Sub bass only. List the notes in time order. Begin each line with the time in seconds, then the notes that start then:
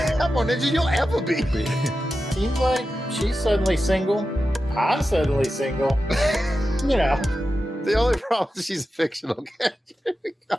0.08 C2
0.77 D2
1.42 C2
1.67 C3
2.11 C2
2.32 C2
3.21 A1
4.35 B1
5.01 D2
5.25 A2
5.70 A1
5.90 A1
6.35 G#1
6.80 F#1
7.24 G1
7.94 A1